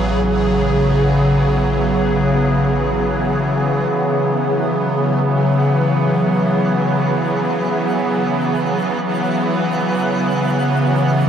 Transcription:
0.00 3.86 A1 medium
0.00 11.29 C#3 medium
0.00 11.29 E3 medium
0.00 11.29 F#3 medium
0.00 11.29 B3 medium
0.00 11.29 G#4 medium
0.00 3.85 F#5 medium
3.86 11.29 F#5 medium

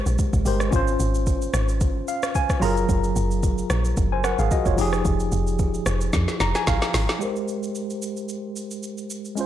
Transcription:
0.00 0.41 G#3 medium
0.00 0.42 G4 medium
0.00 0.42 A#4 medium
0.00 0.43 C5 medium
0.06 0.17 A#1 medium
0.06 shaker medium
0.19 kick loud
0.19 shaker medium
0.33 0.44 G#1 medium
0.33 kick loud
0.33 shaker medium
0.45 0.70 G1 medium
0.45 0.72 G#3 medium
0.45 0.73 G4 medium
0.45 0.73 A#4 medium
0.45 0.74 C5 medium
0.45 open hi-hat medium
0.45 shaker medium
0.60 cross-stick medium
0.60 shaker soft
0.71 0.97 G#1 loud
0.71 2.57 C#4 medium
0.71 2.58 F4 medium
0.71 kick loud
0.71 shaker medium
0.76 2.60 C5 medium
0.88 shaker medium
1.00 1.48 G#1 loud
1.00 shaker medium
1.15 shaker medium
1.27 kick loud
1.27 shaker medium
1.42 shaker soft
1.54 2.02 G#1 loud
1.54 cross-stick loud
1.54 shaker loud
1.69 shaker medium
1.81 kick loud
1.81 shaker medium
2.08 2.33 F5 medium
2.08 shaker medium
2.23 cross-stick loud
2.23 shaker medium
2.35 2.60 G#5 medium
2.35 kick loud
2.35 shaker medium
2.50 kick loud
2.50 cross-stick medium
2.50 shaker medium
2.60 2.86 F#1 loud
2.60 4.73 F#3 medium
2.60 3.94 F4 medium
2.60 3.95 G#4 medium
2.60 2.87 A#5 medium
2.60 open hi-hat medium
2.60 shaker medium
2.65 3.96 A#4 medium
2.77 shaker medium
2.89 3.13 F#1 loud
2.89 kick loud
2.89 shaker medium
3.04 shaker medium
3.16 3.64 F#1 loud
3.16 shaker medium
3.31 shaker medium
3.43 kick loud
3.43 shaker medium
3.58 shaker medium
3.70 3.94 A#1 loud
3.70 cross-stick loud
3.70 shaker loud
3.85 shaker medium
3.97 4.34 F#1 loud
3.97 kick loud
3.97 shaker medium
4.12 4.24 C5 medium
4.12 4.24 G#5 medium
4.24 4.39 A#4 medium
4.24 4.38 F#5 medium
4.24 cross-stick loud
4.24 shaker medium
4.39 4.50 G#1 medium
4.39 4.51 G#4 medium
4.39 4.51 F5 medium
4.39 shaker medium
4.51 4.66 F#4 medium
4.51 4.65 D#5 medium
4.51 kick loud
4.51 shaker medium
4.66 4.77 F#1 medium
4.66 4.92 F4 medium
4.66 4.92 C#5 medium
4.66 kick loud
4.66 shaker medium
4.76 5.02 F1 loud
4.76 6.89 F3 medium
4.76 6.90 D#4 medium
4.76 6.91 G4 medium
4.76 open hi-hat medium
4.76 shaker loud
4.81 6.92 G#4 medium
4.93 cross-stick medium
4.93 shaker soft
5.05 5.29 F1 medium
5.05 kick loud
5.05 shaker medium
5.20 shaker medium
5.32 5.80 F1 loud
5.32 shaker medium
5.47 shaker medium
5.59 kick loud
5.59 shaker medium
5.74 shaker soft
5.86 6.10 F1 loud
5.86 cross-stick loud
5.86 shaker loud
6.01 shaker medium
6.13 6.27 F2 loud
6.13 kick loud
6.13 snare medium
6.13 shaker medium
6.28 snare medium
6.28 shaker soft
6.40 6.54 F1 loud
6.40 6.54 A#5 medium
6.40 snare medium
6.40 shaker medium
6.55 6.67 G#5 medium
6.55 snare medium
6.55 shaker medium
6.67 6.81 G#1 loud
6.67 7.18 F5 medium
6.67 kick loud
6.67 snare medium
6.67 shaker medium
6.82 snare medium
6.82 shaker medium
6.94 7.07 G#1 loud
6.94 snare loud
6.94 open hi-hat medium
6.94 shaker medium
7.09 snare loud
7.09 shaker soft
7.19 9.32 G#3 medium
7.19 9.33 G4 medium
7.19 9.34 A#4 medium
7.19 shaker medium
7.24 9.35 C5 medium
7.36 shaker soft
7.48 shaker medium
7.63 shaker medium
7.75 shaker medium
7.90 shaker soft
8.02 shaker medium
8.17 shaker medium
8.29 shaker medium
8.56 shaker medium
8.71 shaker medium
8.83 shaker medium
8.98 shaker medium
9.10 shaker medium
9.25 shaker soft
9.35 9.46 G#3 medium
9.35 9.46 C#4 medium
9.35 9.46 F4 medium
9.35 shaker medium
9.41 9.46 C5 medium

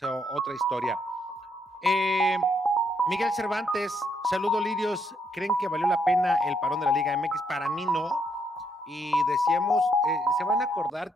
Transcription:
0.04 0.36 E6 medium
0.38 0.57 C#6 medium
0.61 0.80 B5 medium
0.84 1.82 A#5 medium
1.86 2.18 B5 loud
2.20 2.39 G#5 medium
2.43 2.62 F#5 medium
2.66 2.75 G#5 medium
2.77 2.96 A#5 medium
2.99 3.19 B5 medium
3.23 3.65 G#5 medium
3.68 4.00 D#6 medium
4.02 4.21 C#6 medium
4.25 4.44 B5 medium
4.47 5.46 A#5 medium
5.50 5.82 B5 medium
5.84 6.03 G#5 medium
6.07 6.26 F#5 medium
6.29 6.39 G#5 medium
6.41 6.60 A#5 medium
6.63 6.82 B5 medium
6.86 7.29 G#5 medium
7.31 7.63 E6 medium
7.65 7.85 C#6 medium
7.88 8.07 B5 medium
8.11 9.09 A#5 medium
9.13 9.45 B5 loud
9.47 9.66 G#5 medium
9.70 9.89 F#5 medium
9.93 10.02 G#5 medium
10.04 10.23 A#5 medium
10.27 10.46 B5 medium
10.50 10.90 G#5 medium

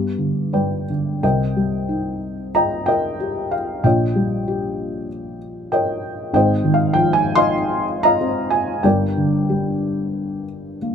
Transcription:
0.00 0.54 G2 soft
0.00 1.20 B3 soft
0.00 0.85 G4 soft
0.18 0.88 D3 soft
0.53 1.22 G2 soft
0.53 1.19 B4 soft
0.53 1.19 D5 soft
0.53 1.22 G5 soft
0.90 1.23 D3 soft
1.23 3.80 C2 soft
1.23 3.80 C3 soft
1.23 2.51 A#4 medium
1.23 2.51 D#5 medium
1.23 2.51 G5 medium
1.57 2.84 G3 soft
1.89 3.16 D#4 soft
2.55 2.87 D#5 medium
2.55 2.85 G5 medium
2.55 2.89 A#5 medium
2.86 3.81 A#4 medium
2.86 3.81 D#5 medium
2.86 3.54 G5 medium
3.20 3.82 G4 soft
3.51 3.85 F5 medium
3.84 6.30 A#1 soft
3.84 6.30 A#2 medium
3.84 5.07 C#5 medium
3.84 5.07 D#5 soft
3.84 5.06 G5 medium
4.16 5.38 G3 soft
4.48 5.69 G4 soft
5.72 6.33 A#4 medium
5.72 6.31 C#5 medium
5.72 6.31 D#5 medium
5.72 6.32 G5 medium
6.33 8.80 G#1 medium
6.33 8.80 G#2 medium
6.33 7.54 C5 medium
6.33 7.36 D#5 medium
6.33 6.76 G5 medium
6.64 7.85 D#3 medium
6.74 6.95 F5 medium
6.93 8.17 F3 medium
6.93 7.15 G5 medium
7.13 7.36 G#5 medium
7.35 8.04 D#5 medium
7.35 8.04 F5 medium
7.35 8.07 C6 loud
8.03 8.80 D#5 medium
8.03 8.81 F5 medium
8.03 8.53 A#5 loud
8.21 8.83 C4 medium
8.50 8.85 G#5 medium
8.83 10.94 G1 medium
8.83 10.94 G2 medium
8.83 10.78 A#4 medium
8.83 10.78 D5 medium
8.83 10.77 G5 medium
9.17 10.44 D3 soft
9.50 10.78 G3 soft
10.82 10.94 A#3 soft

